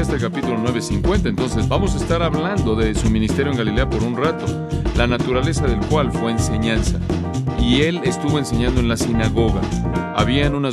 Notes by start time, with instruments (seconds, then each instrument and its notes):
Already playing: fingered electric bass C2, clean electric guitar G3, tine electric piano A#3 D#4 G4
0.08 snare, closed hi-hat
0.19 clean electric guitar F3, closed hi-hat, shekere
0.33 tine electric piano A#3 D#4 G#4, snare, closed hi-hat
0.42 clean electric guitar F3, tine electric piano A#3 D#4 F4, closed hi-hat, high conga, shekere
0.57 closed hi-hat
0.66 clean electric guitar D#3, closed hi-hat, high conga, shekere
0.90 fingered electric bass F1, clean electric guitar D3, closed hi-hat, shekere
1.04 kick, snare, closed hi-hat
1.14 fingered electric bass F1, clean electric guitar F3, kick, closed hi-hat, shekere
1.27 high conga
1.38 clean electric guitar D#3, muted fingered electric bass stroke, snare, closed hi-hat, high conga, shekere
1.50 fingered electric bass F1, tine electric piano A#3 D#4 G4
1.61 clean electric guitar C3, closed hi-hat, shekere
1.75 fingered electric bass F1, tine electric piano A#3 D#4 G4, closed hi-hat, high conga
1.85 clean electric guitar G3, kick, open hi-hat, shekere
2.00 snare
2.09 fingered electric bass A#1, clean electric guitar F3, closed hi-hat, shekere
2.21 tine electric piano A#3 D#4 G4, high conga
2.32 clean electric guitar F3, tine electric piano A#3 D#4 G4, closed hi-hat, high conga, shekere
2.56 fingered electric bass F1, clean electric guitar D#3, closed hi-hat, high conga, shekere
2.71 fingered electric bass F1
2.80 clean electric guitar D3, kick, closed hi-hat, shekere
2.95 fingered electric bass F1, kick, snare, closed hi-hat
3.04 fingered electric bass F1, clean electric guitar F3, kick, closed hi-hat, shekere
3.19 closed hi-hat
3.28 fingered electric bass F2, clean electric guitar D#3, snare, closed hi-hat, high conga, shekere
3.41 tine electric piano A#3 D#4 G4, closed hi-hat
3.53 clean electric guitar C3, closed hi-hat, shekere
3.66 tine electric piano A#3 D#4 G4, high conga
3.76 fingered electric bass C2, clean electric guitar G3, kick, closed hi-hat, shekere
3.91 snare, closed hi-hat
4.00 clean electric guitar F3, snare, closed hi-hat, shekere
4.13 tine electric piano A#3 D#4 G4, closed hi-hat
4.23 clean electric guitar F3, tine electric piano A#3 D#4 A#4, closed hi-hat, high conga, shekere
4.38 snare, closed hi-hat
4.47 clean electric guitar D#3, closed hi-hat, high conga, shekere
4.70 fingered electric bass F1, clean electric guitar D3, closed hi-hat, high conga, shekere
4.85 kick, snare, closed hi-hat
4.95 fingered electric bass F1, clean electric guitar F3, kick, closed hi-hat, shekere
5.09 high conga
5.19 clean electric guitar D#3, muted fingered electric bass stroke, snare, closed hi-hat, high conga, shekere
5.32 fingered electric bass F1, tine electric piano A#3 D#4 G4
5.43 clean electric guitar C3, closed hi-hat, shekere
5.56 fingered electric bass F1, tine electric piano A#3 D#4 G4, closed hi-hat, high conga
5.67 clean electric guitar G3, kick, closed hi-hat, shekere
5.81 snare
5.90 fingered electric bass A#1, clean electric guitar F3, closed hi-hat, shekere
6.03 tine electric piano A#3 D#4 G4, high conga
6.14 clean electric guitar F3, tine electric piano A#3 D#4 G4, closed hi-hat, high conga, shekere
6.38 fingered electric bass F1, clean electric guitar D#3, tine electric piano D#5, closed hi-hat, high conga, shekere
6.52 fingered electric bass F1
6.61 clean electric guitar D3, closed hi-hat, shekere
6.76 fingered electric bass F1, kick, snare, closed hi-hat
6.86 fingered electric bass F1, clean electric guitar F3, kick, closed hi-hat, shekere
7.00 snare, closed hi-hat
7.10 fingered electric bass F2, clean electric guitar D#3, snare, closed hi-hat, high conga, shekere
7.23 tine electric piano A#3 D#4 G4, closed hi-hat
7.34 clean electric guitar C3, closed hi-hat, shekere
7.46 tine electric piano A#3 D#4 G4, snare, high conga
7.58 fingered electric bass C2, kick, closed hi-hat, shekere
7.72 snare, closed hi-hat
7.81 clean electric guitar F3, closed hi-hat, shekere
7.94 tine electric piano A#3 D#4 G4, closed hi-hat
8.05 clean electric guitar F3, tine electric piano A#3 D#4 G4, closed hi-hat, high conga, shekere
8.20 closed hi-hat
8.28 clean electric guitar D#3, closed hi-hat, high conga, shekere
8.52 fingered electric bass F1, clean electric guitar D3, closed hi-hat, shekere
8.67 kick, snare, closed hi-hat
8.77 fingered electric bass F1, clean electric guitar F3, kick, closed hi-hat, shekere
8.90 high conga
9.00 clean electric guitar D#3, muted fingered electric bass stroke, snare, closed hi-hat, high conga, shekere
9.13 fingered electric bass F1, tine electric piano A#3 D#4 G4
9.23 clean electric guitar C3, closed hi-hat, shekere
9.37 fingered electric bass F1, tine electric piano A#3 D#4 G4, closed hi-hat, high conga
9.48 clean electric guitar G3, tine electric piano G#5, kick, open hi-hat, shekere
9.62 snare
9.71 fingered electric bass A#1, clean electric guitar F3, tine electric piano G5, closed hi-hat, shekere
9.83 tine electric piano A#3 D#4 G4, high conga
9.93 clean electric guitar F3, tine electric piano A#3 D#4 A#4 F5, closed hi-hat, high conga, shekere
10.18 fingered electric bass F1, clean electric guitar D#3, tine electric piano D#5, closed hi-hat, high conga, shekere
10.32 fingered electric bass F1
10.42 clean electric guitar D3, tine electric piano C5, kick, closed hi-hat, high conga, shekere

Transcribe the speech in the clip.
hasta el capítulo 9.50. Entonces vamos a estar hablando de su ministerio en Galilea por un rato, la naturaleza del cual fue enseñanza. Y él estuvo enseñando en la sinagoga. Habían unas